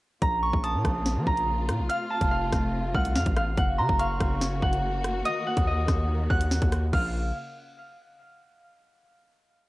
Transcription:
0.22 808-style bass A#1, string section C#3 A#3 F4, harp A#5, kick, closed hi-hat
0.43 harp C#6, synth bell C#6
0.53 808-style bass A#1, kick
0.64 harp A5, synth bell D#6, closed hi-hat
0.74 808-style bass A#2
0.85 808-style bass A#1, kick, cross-stick, closed hi-hat
1.06 snare, closed hi-hat
1.16 808-style bass F3
1.27 808-style bass A#1, harp A#5, kick
1.37 closed hi-hat
1.69 808-style bass A#2, cross-stick, closed hi-hat
1.79 808-style bass A#1
1.89 string section C3 A3, harp F5, synth bell F6, closed hi-hat
2.10 harp A5
2.21 808-style bass F1, kick, closed hi-hat
2.31 harp F5
2.53 808-style bass F1, kick, cross-stick, snare, closed hi-hat
2.95 808-style bass C2, harp F#5, synth bell F6, kick
3.05 closed hi-hat
3.16 808-style bass F2, harp F5, snare
3.26 808-style bass A1, kick, closed hi-hat
3.37 harp F5, cross-stick, closed hi-hat
3.58 808-style bass F#1, string section C#3 A#3 F#4, harp F#5, kick, closed hi-hat
3.78 808-style bass C#3, harp A#5, synth bell C6
3.89 808-style bass F#1, kick
3.99 harp F5, synth bell C#6, closed hi-hat
4.20 808-style bass F#1, kick, cross-stick, closed hi-hat
4.41 snare, closed hi-hat
4.62 808-style bass F#1, harp F#5, kick
4.73 closed hi-hat
5.04 cross-stick, closed hi-hat
5.25 string section D#3, harp D#5, synth bell D#6, closed hi-hat
5.47 harp F#5
5.57 808-style bass D#2, kick, closed hi-hat
5.67 harp D#5
5.88 808-style bass D#2, kick, cross-stick, snare, closed hi-hat
6.30 808-style bass D#2, harp F#5, synth bell F#6, kick
6.41 closed hi-hat
6.51 snare
6.62 808-style bass D#2, kick, closed hi-hat
6.72 cross-stick, closed hi-hat
6.93 808-style bass A#1, string section C#3 A#3 F4, harp F5, synth bell F6, kick, crash

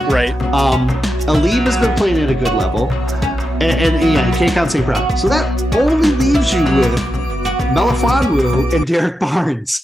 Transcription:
Already playing: ambient pad B3 F#4 C#5
0.09 sub bass B1, oud B3, ambient pad E5, kick, shaker
0.27 shaker
0.40 darbuka ka, low conga
0.58 shaker
0.72 oud C#4, kick, shaker
0.88 darbuka tek, low conga, shaker
1.03 snare
1.21 shaker
1.34 oud E4, kick, darbuka dum, low conga, shaker
1.51 oud F#3, shaker
1.66 oud F#3, darbuka tek
1.82 oud B3, darbuka ka, low conga, shaker
1.97 kick, snare, shaker
2.15 shaker
2.28 sub bass F#1, low conga
2.45 oud F#4, shaker
2.60 sub bass B1, oud B3, kick, shaker
2.77 low conga, shaker
2.90 darbuka ka, darbuka dum
3.08 darbuka tek, shaker
3.22 oud C#4, kick, low conga, shaker
3.38 darbuka tek, shaker
3.71 low conga, shaker
3.85 oud E4, kick, shaker
4.02 oud F#3, shaker
4.15 oud F#3, darbuka tek, low conga, darbuka dum
4.31 oud B3, darbuka ka, shaker
4.47 kick, snare, shaker
4.63 darbuka ka, low conga, shaker
4.78 sub bass A1, darbuka tek, darbuka dum
4.95 oud F#4, shaker
5.09 sub bass B1, oud B3, ambient pad B4 D6, synth texture D6, kick, shaker
5.27 low conga, shaker
5.41 darbuka ka
5.58 shaker
5.72 oud C#4, kick, low conga, shaker
5.88 darbuka tek, shaker
6.04 snare
6.20 low conga, shaker
6.34 oud E4, kick, darbuka dum, shaker
6.52 oud F#3, shaker
6.66 oud F#3, darbuka tek, low conga
6.83 oud B3, darbuka ka, shaker
6.97 kick, snare, shaker
7.14 low conga, shaker
7.28 sub bass F#1
7.45 oud F#4, shaker
7.59 sub bass B1, oud B3, kick, low conga, shaker
7.77 shaker
7.90 darbuka ka, darbuka dum
8.08 low conga, shaker
8.22 oud C#4, kick, shaker
8.39 darbuka tek, shaker
8.53 low conga
8.71 shaker

